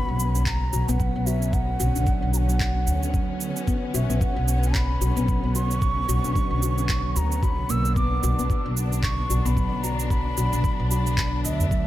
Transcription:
0.00 11.86 D3 medium
0.00 11.86 B3 medium
0.00 7.92 C#4 medium
0.00 0.49 B5 loud
0.00 impact medium
0.08 0.69 B1 medium
0.20 cabasa medium
0.35 cabasa soft
0.46 0.91 A#5 loud
0.46 kick loud
0.46 clap medium
0.46 cabasa soft
0.73 0.85 B1 medium
0.73 0.88 F#4 medium
0.73 cabasa medium
0.89 1.09 B1 loud
0.89 0.99 B3 loud
0.89 1.28 F#5 medium
0.89 cabasa soft
1.00 1.14 F#3 medium
1.00 kick loud
1.00 cabasa soft
1.16 1.76 B1 medium
1.16 1.26 B3 medium
1.27 1.79 F#4 medium
1.27 1.55 E5 medium
1.27 cabasa medium
1.42 cabasa soft
1.53 2.33 F#5 loud
1.53 kick loud
1.53 cabasa soft
1.80 1.92 B1 medium
1.80 1.95 F#4 loud
1.80 cabasa medium
1.95 2.04 B1 medium
1.95 2.06 D4 medium
1.95 cabasa soft
2.07 2.33 F#3 medium
2.07 kick loud
2.07 cabasa soft
2.22 2.83 B1 medium
2.33 2.48 F#4 medium
2.33 2.39 A#5 medium
2.33 cabasa medium
2.38 3.37 F#5 medium
2.49 2.55 F#3 medium
2.49 cabasa soft
2.60 kick loud
2.60 clap medium
2.60 cabasa soft
2.87 3.51 D2 medium
2.87 cabasa medium
3.03 cabasa soft
3.14 3.23 F#3 medium
3.14 kick loud
3.14 cabasa soft
3.41 cabasa medium
3.56 cabasa soft
3.67 3.82 B3 loud
3.67 kick loud
3.67 cabasa soft
3.94 4.07 B1 loud
3.94 4.09 F#4 loud
3.94 4.23 E5 medium
3.94 cabasa medium
4.09 4.19 B1 medium
4.09 4.20 B3 loud
4.09 cabasa soft
4.21 4.36 F#4 medium
4.21 4.77 F#5 medium
4.21 kick loud
4.21 cabasa soft
4.36 4.97 B1 medium
4.48 cabasa medium
4.63 cabasa soft
4.75 5.55 B5 medium
4.75 kick loud
4.75 clap medium
4.75 cabasa soft
5.01 5.13 B1 medium
5.01 5.16 F#4 loud
5.01 cabasa medium
5.16 5.37 B1 loud
5.16 5.27 B3 loud
5.16 cabasa medium
5.28 5.42 F#3 medium
5.28 kick loud
5.28 cabasa soft
5.43 6.04 B1 medium
5.43 5.55 B3 medium
5.55 6.08 F#4 medium
5.55 7.18 C#6 loud
5.55 cabasa medium
5.71 cabasa soft
5.82 kick loud
5.82 cabasa soft
6.09 6.21 B1 medium
6.09 6.24 F#4 loud
6.09 cabasa medium
6.24 6.35 D4 medium
6.24 cabasa soft
6.36 6.61 F#3 medium
6.36 kick loud
6.36 cabasa soft
6.51 7.12 B1 medium
6.63 6.77 F#4 medium
6.63 cabasa medium
6.78 6.85 F#3 medium
6.78 cabasa soft
6.89 kick loud
6.89 clap medium
6.89 cabasa soft
7.16 7.42 D2 medium
7.16 7.30 F#4 medium
7.16 7.44 A#5 loud
7.16 cabasa medium
7.32 cabasa soft
7.43 7.59 D2 medium
7.43 7.57 F#4 medium
7.43 7.72 B5 loud
7.43 kick loud
7.43 cabasa soft
7.59 7.67 B1 medium
7.70 8.19 B1 medium
7.70 7.84 A#3 medium
7.70 7.96 E6 loud
7.70 cabasa medium
7.85 cabasa soft
7.96 8.11 B3 loud
7.96 11.86 D4 medium
7.96 8.72 D6 loud
7.96 kick loud
7.96 cabasa soft
8.23 8.35 B1 medium
8.23 8.38 F#4 medium
8.23 cabasa medium
8.39 8.47 B1 medium
8.39 8.49 B3 loud
8.39 cabasa soft
8.50 8.65 F#4 medium
8.50 kick loud
8.50 cabasa soft
8.66 9.26 B1 medium
8.77 cabasa medium
8.93 cabasa soft
9.03 9.47 C#6 loud
9.03 kick loud
9.03 clap medium
9.03 cabasa soft
9.30 9.42 B1 medium
9.30 9.45 F#4 loud
9.30 cabasa medium
9.45 9.66 B1 loud
9.45 9.56 B3 loud
9.45 9.85 B5 loud
9.45 cabasa soft
9.57 9.71 F#3 medium
9.57 kick loud
9.57 cabasa soft
9.72 10.33 B1 medium
9.72 9.83 B3 medium
9.84 10.36 F#4 medium
9.84 10.11 A#5 loud
9.84 cabasa medium
9.99 cabasa soft
10.10 10.90 B5 loud
10.10 kick loud
10.10 cabasa soft
10.37 10.49 B1 medium
10.37 10.52 F#4 loud
10.37 cabasa medium
10.53 10.62 B1 medium
10.53 10.63 D4 medium
10.53 cabasa soft
10.64 10.90 F#3 medium
10.64 kick loud
10.64 cabasa soft
10.79 11.40 B1 medium
10.91 11.05 F#4 medium
10.91 11.41 B5 loud
10.91 cabasa medium
11.07 11.13 F#3 medium
11.07 cabasa soft
11.18 kick loud
11.18 clap medium
11.18 cabasa soft
11.44 11.86 D2 medium
11.44 11.86 E5 loud
11.44 cabasa medium
11.60 udu medium
11.60 cabasa soft
11.71 11.80 F#3 loud
11.71 kick loud
11.71 cabasa soft

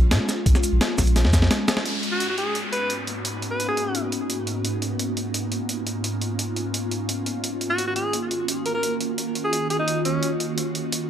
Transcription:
0.00 0.13 A#1 medium
0.00 1.82 G#3 medium
0.00 1.82 C#4 medium
0.00 1.82 F4 medium
0.11 0.19 A#2 medium
0.11 snare loud
0.11 closed hi-hat loud
0.29 snare soft
0.29 closed hi-hat medium
0.29 shaker medium
0.46 0.54 A#1 loud
0.46 kick loud
0.46 closed hi-hat loud
0.55 snare medium
0.55 shaker soft
0.64 closed hi-hat medium
0.64 shaker medium
0.72 0.80 A#1 medium
0.81 snare loud
0.81 closed hi-hat medium
0.98 1.26 A#1 loud
0.98 kick medium
0.98 snare medium
0.98 open hi-hat medium
0.98 shaker medium
1.07 closed hi-hat soft
1.07 shaker soft
1.16 snare medium
1.16 closed hi-hat loud
1.25 1.49 F2 medium
1.25 snare medium
1.33 kick loud
1.33 snare medium
1.33 closed hi-hat medium
1.33 shaker medium
1.42 snare medium
1.51 snare medium
1.51 closed hi-hat loud
1.68 snare loud
1.68 closed hi-hat medium
1.68 shaker medium
1.77 snare medium
1.85 7.22 G#2 medium
1.85 11.09 A#3 medium
1.85 7.22 B3 medium
1.85 11.09 C#4 medium
1.85 7.22 D#4 medium
1.85 4.62 F#4 medium
1.85 closed hi-hat medium
1.85 downlifter medium
2.03 closed hi-hat medium
2.12 2.28 F#4 medium
2.20 closed hi-hat medium
2.29 2.36 F#4 medium
2.38 2.59 G#4 medium
2.38 closed hi-hat medium
2.55 closed hi-hat medium
2.73 2.94 B4 medium
2.73 closed hi-hat medium
2.90 closed hi-hat medium
3.07 closed hi-hat medium
3.25 closed hi-hat medium
3.42 closed hi-hat medium
3.51 3.67 B4 medium
3.60 closed hi-hat medium
3.69 4.04 G#4 medium
3.77 closed hi-hat medium
3.95 closed hi-hat medium
4.12 closed hi-hat medium
4.30 closed hi-hat medium
4.47 closed hi-hat medium
4.65 11.09 F4 medium
4.65 closed hi-hat medium
4.82 closed hi-hat medium
4.99 closed hi-hat medium
5.17 closed hi-hat medium
5.34 closed hi-hat medium
5.52 closed hi-hat medium
5.69 closed hi-hat medium
5.87 closed hi-hat medium
6.04 closed hi-hat medium
6.22 closed hi-hat medium
6.39 closed hi-hat medium
6.56 closed hi-hat medium
6.74 closed hi-hat medium
6.91 closed hi-hat medium
7.09 closed hi-hat medium
7.26 11.09 D#3 medium
7.26 11.09 F#4 medium
7.26 closed hi-hat medium
7.44 closed hi-hat medium
7.61 closed hi-hat medium
7.70 7.86 F#4 medium
7.78 closed hi-hat medium
7.87 7.94 F#4 medium
7.96 8.17 G#4 medium
7.96 closed hi-hat medium
8.13 closed hi-hat medium
8.31 closed hi-hat medium
8.48 closed hi-hat medium
8.66 8.73 A#4 medium
8.66 closed hi-hat medium
8.75 8.96 A#4 medium
8.83 closed hi-hat medium
9.01 closed hi-hat medium
9.18 closed hi-hat medium
9.35 closed hi-hat medium
9.45 9.65 G#4 medium
9.53 closed hi-hat medium
9.70 9.78 G#4 medium
9.70 closed hi-hat medium
9.79 10.00 D#4 medium
9.88 closed hi-hat medium
10.05 10.32 C#4 medium
10.05 closed hi-hat medium
10.23 closed hi-hat medium
10.40 closed hi-hat medium
10.58 closed hi-hat medium
10.75 closed hi-hat medium
10.92 closed hi-hat medium

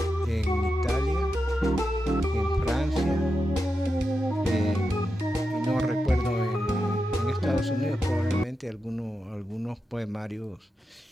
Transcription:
0.00 0.42 E2 medium
0.00 0.25 G4 medium
0.43 0.86 D#2 medium
0.43 0.87 F#4 loud
0.43 kick soft
0.43 ride medium
0.88 1.31 C#2 medium
0.88 1.35 G4 loud
0.88 kick soft
0.88 snare medium
0.88 hi-hat pedal medium
0.88 ride medium
1.32 1.76 C2 medium
1.32 1.75 A#4 medium
1.32 kick soft
1.32 ride medium
1.47 snare soft
1.61 1.76 D#3 medium
1.61 1.76 G3 medium
1.61 1.76 C#4 medium
1.61 1.76 F4 medium
1.61 snare soft
1.77 2.20 A#1 medium
1.77 2.20 A4 medium
1.77 kick soft
1.77 snare medium
1.77 hi-hat pedal medium
1.77 ride medium
2.06 2.20 D#3 medium
2.06 2.20 G3 medium
2.06 2.21 C#4 medium
2.06 2.21 F4 medium
2.06 snare soft
2.06 ride soft
2.21 2.65 D#2 medium
2.21 2.69 G4 loud
2.21 kick soft
2.21 ride medium
2.67 3.10 C#2 medium
2.67 2.97 D#4 medium
2.67 kick soft
2.67 snare medium
2.67 hi-hat pedal medium
2.67 ride medium
2.95 3.53 D#3 medium
2.95 3.53 G3 medium
2.95 3.53 C#4 medium
2.95 3.89 C#4 medium
2.95 3.53 F4 medium
2.95 snare medium
2.95 ride medium
3.10 3.54 D#2 medium
3.56 3.99 F2 medium
3.56 kick soft
3.56 snare medium
3.56 hi-hat pedal medium
3.56 ride medium
3.85 4.32 C4 loud
3.85 ride soft
4.00 4.44 G#2 medium
4.00 kick soft
4.00 ride medium
4.31 4.45 D#4 medium
4.45 4.88 F#2 medium
4.45 5.13 F#3 soft
4.45 5.13 A#3 medium
4.45 5.13 C4 medium
4.45 4.74 D#4 medium
4.45 kick soft
4.45 snare medium
4.45 hi-hat pedal medium
4.45 ride medium
4.75 4.89 F#4 medium
4.75 ride soft
4.90 5.33 G#2 medium
4.90 5.04 G#4 medium
4.90 kick soft
4.90 ride medium
5.19 5.65 D#4 medium
5.19 ride soft
5.34 5.78 A#2 medium
5.34 kick soft
5.34 snare medium
5.34 hi-hat pedal medium
5.34 ride medium
5.64 6.06 D#4 loud
5.64 ride soft
5.79 6.06 C3 medium
5.79 kick soft
5.79 ride medium
6.08 6.16 C3 soft
6.08 6.55 F#4 medium
6.08 kick medium
6.08 ride medium
6.24 6.67 A#2 medium
6.24 hi-hat pedal medium
6.55 7.39 G#4 medium
6.68 7.12 G#2 medium
6.68 6.94 F#3 medium
6.68 6.95 A#3 medium
6.68 6.95 C4 medium
6.68 kick soft
6.68 ride medium
7.13 7.56 F#2 medium
7.13 kick soft
7.13 snare medium
7.13 hi-hat pedal medium
7.13 ride medium
7.42 7.56 F#3 medium
7.42 7.57 C4 medium
7.42 7.89 C#4 medium
7.42 7.57 D#4 medium
7.57 8.01 A2 medium
7.57 kick soft
7.57 ride medium
7.89 7.95 D#4 medium
8.02 8.43 F#2 medium
8.02 8.31 D#4 medium
8.02 kick soft
8.02 snare medium
8.02 hi-hat pedal medium
8.02 ride medium
8.30 8.43 F#3 medium
8.30 8.43 C4 medium
8.30 8.43 D#4 medium
8.30 8.43 F#4 medium
8.30 ride medium

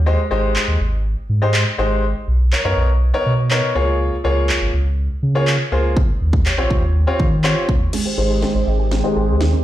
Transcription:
0.00 0.17 D#2 medium
0.06 0.18 G#3 medium
0.06 0.18 D#4 medium
0.06 0.18 G4 medium
0.06 0.18 C5 loud
0.31 0.58 G#1 loud
0.31 0.78 G#3 medium
0.31 0.78 D#4 medium
0.31 0.78 G4 medium
0.31 0.78 C5 medium
0.56 clap loud
0.68 0.77 D#2 medium
0.80 1.16 G#1 loud
1.29 1.65 G#2 medium
1.42 1.59 G#3 medium
1.42 1.59 D#4 medium
1.42 1.59 G4 medium
1.42 1.60 C5 medium
1.54 clap loud
1.78 2.14 G#1 medium
1.78 2.03 G#3 medium
1.78 2.03 D#4 medium
1.78 2.03 G4 medium
1.78 2.03 C5 medium
2.28 2.54 B1 loud
2.52 2.58 A#4 medium
2.52 2.58 C#5 medium
2.52 clap loud
2.65 2.74 F#2 medium
2.65 2.88 B3 medium
2.65 2.88 D#4 medium
2.65 2.88 A#4 medium
2.65 2.88 C#5 loud
2.77 3.13 B1 loud
3.14 3.31 B3 medium
3.14 3.31 D#4 medium
3.14 3.31 A#4 medium
3.14 3.32 C#5 loud
3.26 3.62 B2 medium
3.51 3.74 B3 medium
3.51 3.74 D#4 medium
3.51 3.74 A#4 medium
3.51 3.74 C#5 medium
3.51 clap loud
3.75 4.11 C#2 medium
3.75 4.15 A#3 medium
3.75 4.15 F4 medium
3.75 4.15 G#4 medium
3.75 4.15 C#5 medium
4.24 4.51 C#2 loud
4.24 4.71 A#3 medium
4.24 4.71 F4 medium
4.24 4.71 G#4 medium
4.24 4.71 C#5 medium
4.49 clap loud
4.62 4.70 G#1 medium
4.74 5.09 C#2 loud
5.23 5.58 C#3 medium
5.35 5.53 A#3 medium
5.35 5.53 F4 medium
5.35 5.53 G#4 medium
5.35 5.53 C#5 loud
5.47 clap loud
5.72 6.08 C#2 medium
5.72 5.96 A#3 medium
5.72 5.97 F4 medium
5.72 5.97 G#4 medium
5.72 5.97 C5 medium
5.97 kick loud
6.21 6.48 D#2 loud
6.33 kick medium
6.46 6.52 G4 medium
6.46 6.52 C#5 medium
6.46 clap loud
6.58 6.67 A#1 medium
6.58 6.81 C4 medium
6.58 6.82 F4 medium
6.58 6.82 G4 medium
6.58 6.82 C#5 medium
6.70 7.06 D#2 loud
6.70 kick medium
7.07 7.25 C4 medium
7.07 7.25 F4 medium
7.07 7.25 G4 medium
7.07 7.25 C#5 loud
7.20 7.55 D#3 medium
7.20 kick medium
7.44 7.67 C4 medium
7.44 7.67 F4 medium
7.44 7.68 G4 medium
7.44 7.68 C#5 medium
7.44 clap loud
7.69 7.86 D#2 medium
7.69 kick medium
7.93 9.63 D#3 medium
7.93 9.63 G#3 medium
7.93 8.05 G#3 medium
7.93 9.63 C4 medium
7.93 9.63 G4 medium
7.93 snare soft
7.93 crash medium
8.05 8.11 G4 medium
8.05 8.12 C5 medium
8.18 8.45 G#1 loud
8.18 8.59 G#3 medium
8.18 8.59 D#4 medium
8.18 8.29 D#4 medium
8.18 8.59 G4 medium
8.18 8.59 C5 medium
8.30 8.42 G4 medium
8.42 8.54 G#4 medium
8.42 snare medium
8.55 8.64 G#1 medium
8.55 8.66 C5 medium
8.67 9.03 G#1 loud
8.67 8.78 D#5 medium
8.79 8.91 G5 medium
8.91 snare medium
9.04 9.33 G#3 medium
9.04 9.33 D#4 medium
9.04 9.33 G4 medium
9.04 9.15 C5 medium
9.04 9.33 C5 medium
9.16 9.30 G#1 medium
9.16 9.28 G#4 medium
9.28 9.55 D#2 medium
9.28 9.40 G4 medium
9.41 9.52 D#4 medium
9.41 snare medium
9.53 9.63 C4 medium

